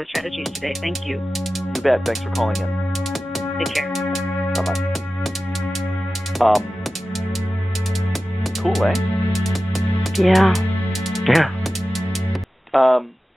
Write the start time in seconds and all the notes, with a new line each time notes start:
0.15 F#2 F#3 C#4, kick, closed hi-hat
0.46 kick, closed hi-hat
0.55 closed hi-hat
0.75 closed hi-hat
0.95 closed hi-hat
1.35 closed hi-hat
1.46 closed hi-hat
1.55 closed hi-hat
1.75 kick, closed hi-hat
2.06 kick, closed hi-hat
2.15 closed hi-hat
2.35 closed hi-hat
2.55 closed hi-hat
2.95 closed hi-hat
3.06 closed hi-hat
3.15 kick, closed hi-hat
3.35 kick, closed hi-hat
3.66 kick, closed hi-hat
3.75 closed hi-hat
3.95 closed hi-hat
4.15 closed hi-hat
4.55 closed hi-hat
4.66 closed hi-hat
4.75 closed hi-hat
4.95 kick, closed hi-hat
5.26 kick, closed hi-hat
5.35 closed hi-hat
5.55 closed hi-hat
5.75 closed hi-hat
6.15 closed hi-hat
6.26 closed hi-hat
6.35 kick, closed hi-hat
6.55 A3, kick, closed hi-hat
6.86 kick, closed hi-hat
6.95 closed hi-hat
7.15 closed hi-hat
7.35 closed hi-hat
7.75 closed hi-hat
7.86 closed hi-hat
7.95 closed hi-hat
8.15 kick, closed hi-hat
8.46 kick, closed hi-hat
8.55 closed hi-hat
8.75 closed hi-hat
8.95 closed hi-hat
9.35 closed hi-hat
9.46 closed hi-hat
9.55 kick, closed hi-hat
9.75 kick, closed hi-hat
10.06 kick, closed hi-hat
10.15 closed hi-hat
10.35 closed hi-hat
10.55 closed hi-hat
10.95 closed hi-hat
11.06 closed hi-hat
11.15 closed hi-hat
11.35 kick, closed hi-hat
11.66 kick, closed hi-hat
11.75 closed hi-hat
11.95 closed hi-hat
12.15 closed hi-hat
12.35 kick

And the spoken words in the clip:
of strategies today. Thank you. You bet. Thanks for calling in. Take care. Bye bye. Um. Cool, eh? Yeah. Yeah. Um